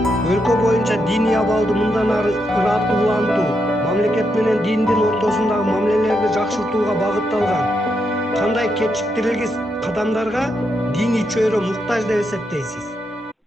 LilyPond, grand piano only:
\new Staff \with { instrumentName = "Grand piano" } { \time 6/8 \key b \minor \tempo 4. = 48 << { b''8 a''4 g''4. | fis''4 e''8 d''4. | b''8 a''4 g''4. | fis''4 e''8 d''4. |
<b,, b, b d' b' d''>2. | } \\ { b,,8 <b b'>8 <d' b'>8 <d' b'>8 <b b'>8 <d' b'>8 | b,,8 <b b'>8 <d' b'>8 <d' b'>8 <b b'>8 <d' b'>8 | g,8 <b b'>8 <d' b'>8 <d' b'>8 <b b'>8 <d' b'>8 | g,8 <b b'>8 <d' b'>8 <d' b'>8 <b b'>8 <d' b'>8 |
r2. | } >> }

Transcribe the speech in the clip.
өлкө боюнча диний абалды мындан ары ыраттуу улантуу мамлекет менен диндин ортосундагы мамилелерди жакшыртууга багытталган. Кандай кечиктирилгис кадамдарга диний чөйрө муктаж деп эсептейсиз?